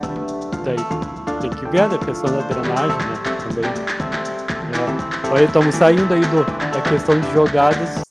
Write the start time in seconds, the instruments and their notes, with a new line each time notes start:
Already playing: 808-style bass B1, kora D3
0.03 kora A3, synth stab D4 G4 B4 E5, kick, low conga, shaker
0.16 high conga
0.28 shaker
0.41 shaker
0.53 synth stab D4 F4 A4 F5, kick, high conga, shaker
0.65 low conga
0.77 kora A3, shaker
0.91 808-style bass D2, synth stab D4 F4 A4 F5, high conga, low conga, shaker
1.02 kora E4, kick, shaker
1.16 shaker
1.27 808-style bass D2, kora D4, synth stab D4 F4 A4 F5, shaker
1.40 808-style bass D2, shaker
1.52 kora A4, kick, shaker
1.65 synth stab D4 F4 A4 G5
1.76 kora A3, high conga, low conga, shaker
1.90 high conga, shaker
2.01 synth stab D4 F4 A4 F5, kora E4, kick, shaker
2.26 808-style bass C2, kora D4, high conga, low conga, shaker
2.40 kora C5, shaker
2.51 kora A3, synth stab C4 G4 A4 E5, kick, high conga, shaker
2.64 kora G3, clap, low conga
2.76 kora C4, shaker
2.88 808-style bass A1, kora A3, synth stab C4 G4 A4 E5, high conga, low conga, shaker
3.01 kora C4, kick, clap, shaker
3.15 shaker
3.25 808-style bass A1, synth stab C4 G4 A4 E5, clap, shaker
3.39 808-style bass A1, shaker
3.50 kick, shaker
3.64 kora G3, synth stab C4 G4 A4 G5, clap
3.75 808-style bass E1, high conga, shaker
3.88 clap, shaker
4.00 kora C4, synth stab C4 G4 A4 E5, kick, low conga, shaker
4.13 clap, high conga
4.25 shaker
4.38 shaker
4.49 synth stab C4 G4 A4 E5, kick, clap, high conga, shaker
4.62 low conga
4.74 kora E3, clap, shaker
4.87 808-style bass A1, synth stab C4 G4 A4 E5, high conga, low conga, shaker
4.99 kora C4, kick, shaker
5.12 clap, shaker
5.24 808-style bass A1, kora A3, synth stab C4 G4 A4 E5, shaker
5.37 808-style bass A1, clap, shaker
5.49 kora E4, kick, shaker
5.62 synth stab C4 G4 A4 G5, clap
5.73 kora E3, high conga, low conga, shaker
5.86 high conga, shaker
5.98 synth stab C4 G4 A4 E5, kora C4, kick, clap, shaker
6.23 kora A3, clap, high conga, low conga, shaker
6.36 kora C4, shaker
6.47 kora E3, synth stab D4 G4 B4 E5, kick, high conga, shaker
6.61 kora D3, clap, low conga
6.72 kora A3, shaker
6.85 808-style bass E2, kora E3, synth stab D4 G4 B4 E5, clap, high conga, low conga, shaker
6.97 kora A3, kick, shaker
7.11 clap, shaker
7.22 808-style bass E2, synth stab D4 G4 B4 E5, shaker
7.35 808-style bass E2, shaker
7.47 kick, clap, shaker
7.60 kora D3, synth stab D4 G4 B4 G5
7.71 808-style bass B1, clap, high conga, shaker
7.86 shaker
7.96 kora A3, synth stab D4 G4 B4 E5, kick, low conga, shaker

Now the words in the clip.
Daí tem que ver a questão da drenagem, né? Também. É. Olha, estamos saindo aí do, da questão de jogadas.